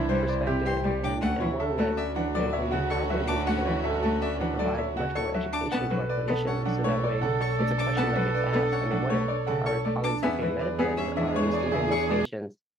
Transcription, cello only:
0.09 0.23 G3 medium
0.47 0.61 C3 medium
0.84 0.98 G3 medium
1.22 1.36 A3 loud
1.41 1.55 E3 medium
1.78 1.92 A3 medium
2.15 2.29 E3 medium
2.34 2.48 F#3 loud
2.71 2.86 C#3 medium
3.10 3.24 F#3 medium
3.47 3.61 A3 medium
3.66 3.80 E3 medium
4.04 4.17 A3 medium
4.41 4.55 E3 medium
4.59 4.73 F#3 medium
4.97 5.11 C#3 medium
5.35 5.49 F#3 medium
5.72 5.86 B3 medium
5.90 6.04 F#3 medium
6.28 6.42 B3 medium
6.65 6.79 F#3 medium
6.84 6.98 A3 medium
7.22 7.36 C#3 medium
7.59 7.73 A3 medium
7.97 8.11 B3 loud
8.16 8.30 F#3 medium
8.54 8.68 B3 medium
8.91 9.05 F#3 medium
9.10 9.24 A3 loud
9.48 9.62 C#3 medium
9.85 9.99 A3 medium
10.23 10.36 B3 loud
10.41 10.55 E3 medium
10.79 10.93 B3 medium
11.17 11.30 E3 medium
11.35 11.49 G#3 loud
11.72 11.86 C#3 medium
12.09 12.23 G#3 medium

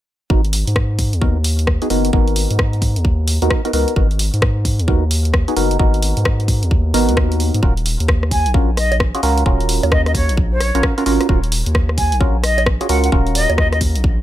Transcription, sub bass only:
0.30 0.64 G#1 medium
0.67 1.15 G#2 medium
1.13 1.79 D#2 medium
1.90 2.11 F#1 medium
2.13 2.47 G#1 medium
2.51 2.98 G#2 medium
2.96 3.39 D#2 medium
3.42 3.49 D#2 medium
3.73 3.86 C#2 medium
3.96 4.31 G#1 medium
4.34 4.81 G#2 medium
4.79 5.45 D#2 medium
5.57 5.77 F#1 medium
5.80 6.14 G#1 medium
6.17 6.64 G#2 medium
6.63 6.93 D#2 medium
6.94 7.10 G#1 medium
7.08 7.51 D#2 medium
7.54 7.62 G#2 loud
7.63 7.97 D#1 medium
8.00 8.47 D#2 medium
8.46 9.12 A#1 medium
9.23 9.44 C#2 medium
9.46 9.80 D#1 medium
9.83 10.31 D#2 medium
10.29 10.72 A#1 medium
10.75 10.82 A#1 medium
11.06 11.19 G#1 medium
11.29 11.63 D#1 medium
11.67 12.14 D#2 medium
12.12 12.78 A#1 medium
12.89 13.10 C#2 medium
13.12 13.47 D#1 medium
13.50 13.97 D#2 medium
13.95 14.22 A#1 medium

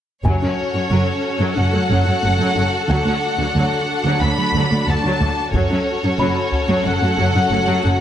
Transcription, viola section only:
0.26 0.41 F#3 soft
0.26 2.85 C#4 soft
0.42 0.49 F#3 soft
0.75 0.82 F#3 soft
0.91 1.07 F#3 soft
1.40 1.56 F#3 soft
1.57 1.64 F#3 soft
1.73 1.80 F#3 soft
1.91 2.06 F#3 soft
2.08 2.14 F#3 soft
2.24 2.31 F#3 soft
2.41 2.56 F#3 soft
2.58 2.64 F#3 soft
2.91 3.06 F#3 soft
2.91 5.50 D4 soft
3.08 3.14 F#3 soft
3.41 3.47 F#3 soft
3.58 3.72 F#3 soft
4.06 4.21 F#3 soft
4.22 4.29 F#3 soft
4.39 4.45 F#3 soft
4.56 4.70 F#3 soft
4.72 4.78 F#3 soft
4.89 4.95 F#3 soft
5.05 5.20 F#3 medium
5.22 5.28 F#3 soft
5.54 5.69 F#3 soft
5.54 8.01 C#4 soft
5.70 5.77 F#3 soft
6.04 6.10 F#3 soft
6.19 6.34 F#3 soft
6.69 6.84 F#3 soft
6.85 6.92 F#3 soft
7.02 7.08 F#3 soft
7.18 7.32 F#3 soft
7.33 7.40 F#3 soft
7.51 7.57 F#3 soft
7.66 7.82 F#3 medium
7.83 7.90 F#3 soft

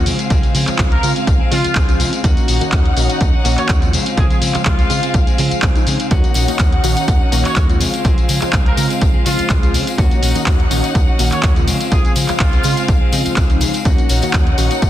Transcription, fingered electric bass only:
0.06 0.15 C#3 loud
0.30 0.39 C#2 loud
0.54 0.63 C#3 medium
0.68 muted fingered electric bass stroke soft
0.79 0.96 C#2 loud
1.03 1.12 C#3 loud
1.27 1.36 C#2 medium
1.40 muted fingered electric bass stroke soft
1.51 1.60 C#3 medium
1.65 muted fingered electric bass stroke soft
1.76 2.02 C#2 medium
2.00 2.09 C#3 medium
2.24 2.33 D#2 loud
2.49 2.57 A#1 medium
2.62 muted fingered electric bass stroke soft
2.72 2.89 D#2 medium
2.97 3.05 A#1 loud
3.21 3.30 D#2 medium
3.45 3.54 A#1 medium
3.58 muted fingered electric bass stroke soft
3.69 3.95 D#2 medium
3.93 4.02 C#3 loud
4.17 4.26 C#2 loud
4.42 4.51 C#3 medium
4.55 muted fingered electric bass stroke soft
4.66 4.83 C#2 medium
4.90 4.99 C#3 loud
5.14 5.23 C#2 medium
5.27 muted fingered electric bass stroke soft
5.38 5.47 C#3 medium
5.51 muted fingered electric bass stroke soft
5.63 5.71 C#2 medium
5.87 5.96 C#3 medium
6.11 6.20 D#2 loud
6.35 6.44 A#1 medium
6.48 muted fingered electric bass stroke soft
6.59 6.76 D#2 medium
6.84 6.92 A#1 loud
7.08 7.17 D#2 medium
7.32 7.41 A#1 medium
7.45 muted fingered electric bass stroke soft
7.56 7.82 D#2 medium
7.81 7.89 C#3 medium
8.05 8.13 C#2 loud
8.29 8.38 C#3 medium
8.42 muted fingered electric bass stroke soft
8.53 8.70 C#2 loud
8.77 8.86 C#3 loud
9.02 9.10 C#2 medium
9.15 muted fingered electric bass stroke soft
9.26 9.34 C#3 medium
9.39 muted fingered electric bass stroke soft
9.50 9.75 C#2 medium
9.74 9.83 C#3 loud
9.98 10.07 D#2 loud
10.22 10.31 A#1 medium
10.35 muted fingered electric bass stroke soft
10.47 10.63 D#2 medium
10.71 10.79 A#1 loud
10.95 11.04 D#2 medium
11.19 11.28 A#1 medium
11.32 muted fingered electric bass stroke soft
11.43 11.69 D#2 medium
11.67 11.76 C#3 loud
11.92 12.00 C#2 loud
12.16 12.25 C#3 medium
12.29 muted fingered electric bass stroke soft
12.40 12.57 C#2 medium
12.64 12.73 C#3 loud
12.88 12.97 C#2 medium
13.02 muted fingered electric bass stroke soft
13.13 13.21 C#3 medium
13.26 muted fingered electric bass stroke soft
13.37 13.63 C#2 medium
13.61 13.70 C#3 loud
13.85 13.94 D#2 loud
14.10 14.18 A#1 medium
14.23 muted fingered electric bass stroke soft
14.34 14.51 D#2 medium
14.58 14.67 A#1 loud
14.82 14.89 D#2 medium

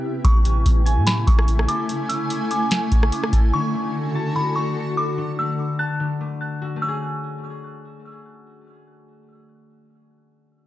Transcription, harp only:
0.25 1.06 A3 medium
0.46 1.27 C#4 medium
0.85 2.35 G#5 loud
1.07 1.89 A3 medium
1.27 2.09 C#4 medium
1.69 3.32 A4 medium
1.89 2.70 A3 medium
2.10 2.91 C#4 medium
2.51 3.80 G#5 medium
2.71 3.74 A3 medium
2.91 3.60 C#4 medium
3.33 5.52 A4 medium
3.54 4.34 D3 loud
3.74 4.56 A3 medium
4.15 5.60 A5 loud
4.35 5.17 D3 medium
4.56 5.38 A3 medium
4.97 6.61 F#4 medium
5.18 5.99 D3 loud
5.39 6.20 A3 medium
5.79 6.94 A5 loud
6.00 6.87 D3 medium
6.21 6.76 A3 medium
6.62 9.05 F#4 medium
6.76 10.09 A3 medium
6.82 9.92 C#4 medium
6.88 9.98 G#4 loud

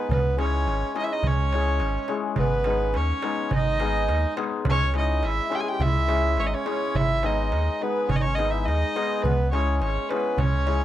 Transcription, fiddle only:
0.00 0.11 B4 medium
0.11 0.37 B4 medium
0.40 0.92 C#5 medium
0.98 1.05 D#5 medium
1.04 1.14 E5 medium
1.13 1.29 D#5 medium
1.27 2.11 C#5 loud
2.37 2.98 B4 loud
2.96 3.53 C#5 medium
3.55 4.35 D#5 loud
4.70 4.95 C#5 loud
4.98 5.26 D#5 medium
5.24 5.56 E5 loud
5.55 5.62 G5 loud
5.60 5.70 G#5 medium
5.68 5.83 G5 loud
5.82 6.41 E5 loud
6.40 6.48 C#5 loud
6.46 6.56 D#5 medium
6.54 6.98 C#5 loud
6.96 7.27 E5 loud
7.25 7.83 D#5 medium
7.82 8.11 B4 medium
8.09 8.17 C#5 loud
8.16 8.23 D#5 medium
8.21 8.36 C#5 loud
8.35 8.52 D#5 medium
8.50 8.66 E5 medium
8.65 9.24 D#5 loud
9.22 9.51 B4 medium
9.52 9.79 C#5 medium
9.81 10.10 C#5 medium
10.09 10.40 B4 medium
10.38 10.85 C#5 medium

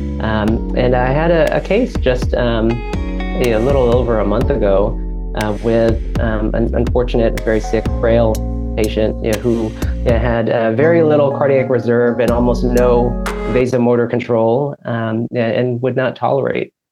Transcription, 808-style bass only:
0.00 0.44 C#2 loud
0.48 1.91 F#1 loud
1.95 2.90 F#1 loud
2.93 3.66 F#1 loud
3.70 4.38 F#1 loud
4.41 5.85 F1 loud
5.88 6.14 F1 loud
6.15 6.66 F1 loud
6.64 6.86 C2 medium
6.87 7.81 F1 loud
7.86 9.78 A#1 loud
9.82 10.08 A#1 loud
10.09 10.31 A#1 medium
12.28 13.61 F#1 loud

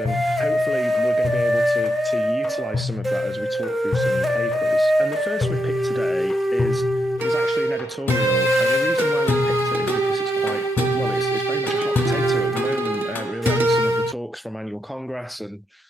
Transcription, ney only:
0.07 0.40 F5 loud
0.38 1.28 D#5 medium
1.27 1.88 D5 medium
1.86 2.44 D#5 medium
2.44 2.49 D#5 medium
2.48 2.74 D5 medium
3.04 3.65 C5 medium
3.63 3.69 B4 medium
3.68 3.96 A#4 medium
3.95 4.25 C5 loud
4.24 4.55 D5 medium
4.24 4.28 D#5 medium
4.53 5.13 D#5 loud
5.13 5.44 D5 medium
5.13 5.17 D#5 medium
5.42 7.19 G4 medium
7.19 7.75 A#4 medium
8.10 9.00 C5 loud
8.98 9.29 A#4 medium
8.98 9.03 B4 medium
9.28 9.88 G#4 medium
9.87 10.76 G4 medium
10.77 11.68 G4 loud
11.67 11.73 G#4 medium
11.72 11.78 G4 medium
11.77 11.96 G#4 medium
11.95 12.55 G4 medium
12.53 13.17 G#4 medium
13.43 13.52 A#4 loud
13.50 13.58 G#4 medium
13.57 14.04 A#4 loud

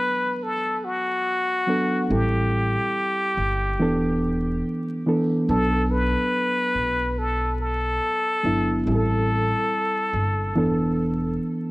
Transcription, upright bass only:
2.10 2.75 A1 loud
3.37 3.80 G1 medium
3.80 4.60 E1 loud
5.49 6.13 B1 loud
6.75 7.98 B1 medium
8.45 8.83 G1 medium
8.87 9.51 A1 loud
10.13 10.56 G1 medium
10.56 11.36 E1 loud

